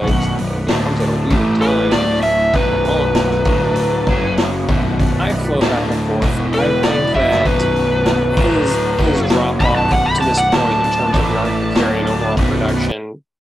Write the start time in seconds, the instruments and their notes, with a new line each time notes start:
Already playing: picked electric bass B0, overdriven electric guitar B1 F#2 B2, tonewheel organ D3 B3 F#4 B4, lead electric guitar C#4, electric slide guitar F#5
0.08 kick, open hi-hat
0.38 picked electric bass B0, overdriven electric guitar B1 F#2, open hi-hat
0.68 picked electric bass D1, overdriven electric guitar D2 A2 D3, tonewheel organ A3 D4 A4 D5, snare, open hi-hat
1.00 open hi-hat
1.30 picked electric bass A1, overdriven electric guitar A2 E3 A3, tonewheel organ A3 E4 A4 E5, kick, open hi-hat
1.61 lead electric guitar G3, electric slide guitar B4, open hi-hat
1.91 picked electric bass D1, overdriven electric guitar D2 A2 D3, lead electric guitar A3, electric slide guitar D5, snare, open hi-hat
2.22 lead electric guitar C#4, electric slide guitar E5, open hi-hat
2.53 picked electric bass B0, overdriven electric guitar B1 F#2 B2, lead electric guitar F#3, tonewheel organ B3 D4 F#4 B4, electric slide guitar B4, kick, open hi-hat
2.85 open hi-hat
3.15 snare, open hi-hat
3.31 snare
3.45 picked electric bass D1, overdriven electric guitar D2 A2 D3, tonewheel organ A3 D4 A4 D5, kick, open hi-hat
3.76 open hi-hat
4.06 picked electric bass F#1, overdriven electric guitar F#2 C#3 F#3, tonewheel organ F#3 C#4 F#4 C#5, kick, open hi-hat
4.37 snare, open hi-hat
4.68 picked electric bass B0, overdriven electric guitar B1 F#2 B2, tonewheel organ B3 D4 F#4 B4, kick, open hi-hat
5.00 kick, open hi-hat
5.30 picked electric bass B0, overdriven electric guitar B1 F#2, open hi-hat
5.60 picked electric bass D1, overdriven electric guitar D2 A2 D3, tonewheel organ A3 D4 A4 D5, snare, open hi-hat
5.91 open hi-hat
6.22 picked electric bass E1, overdriven electric guitar E2 B2 E3, tonewheel organ B3 E4 B4 E5, kick, open hi-hat
6.53 lead electric guitar G3, electric slide guitar B4, open hi-hat
6.83 lead electric guitar B3, electric slide guitar D5, snare, open hi-hat
7.14 picked electric bass F#1, overdriven electric guitar F#2 C#3 F#3, lead electric guitar B3, tonewheel organ D#4 G4 C5 D#5, electric slide guitar E5, kick
7.31 snare
7.36 tonewheel organ D4 F#4 B4 D5
7.44 picked electric bass B0, overdriven electric guitar B1 F#2 B2, lead electric guitar F#3, electric slide guitar B4, kick, open hi-hat
7.76 open hi-hat
8.06 snare, open hi-hat
8.37 picked electric bass D1, overdriven electric guitar D2 A2 D3, tonewheel organ A3 D4 A4 D5, kick, open hi-hat
8.68 open hi-hat
8.98 picked electric bass F#1, overdriven electric guitar F#2 C#3 F#3, tonewheel organ F#3 C#4 F#4 C#5, kick, open hi-hat
9.30 snare, open hi-hat
9.60 picked electric bass B0, overdriven electric guitar B1 F#2 B2, tonewheel organ B3 D4 F#4 B4, lead electric guitar F#4, electric slide guitar B5, kick, open hi-hat
9.77 lead electric guitar F#4, electric slide guitar A5
9.91 lead electric guitar D4, electric slide guitar F#5, kick, open hi-hat
10.06 lead electric guitar G4, electric slide guitar B5
10.20 picked electric bass B0, overdriven electric guitar B1 F#2, lead electric guitar F#4, electric slide guitar A5, open hi-hat
10.38 lead electric guitar D4, electric slide guitar F#5
10.51 picked electric bass D1, overdriven electric guitar D2 A2 D3, tonewheel organ A3 D4 A4 D5, lead electric guitar D4, electric slide guitar A5, snare, open hi-hat
10.69 snare
10.84 open hi-hat
11.13 picked electric bass A1, overdriven electric guitar A2 E3 A3, tonewheel organ A3 E4 A4 E5, kick, open hi-hat
11.45 open hi-hat
11.75 picked electric bass D1, overdriven electric guitar D2 A2 D3, tonewheel organ A3 D4 A4 D5, snare, open hi-hat
12.07 open hi-hat
12.36 picked electric bass B0, overdriven electric guitar B1 F#2 B2, tonewheel organ B3 D4 F#4 B4, kick, open hi-hat
12.68 open hi-hat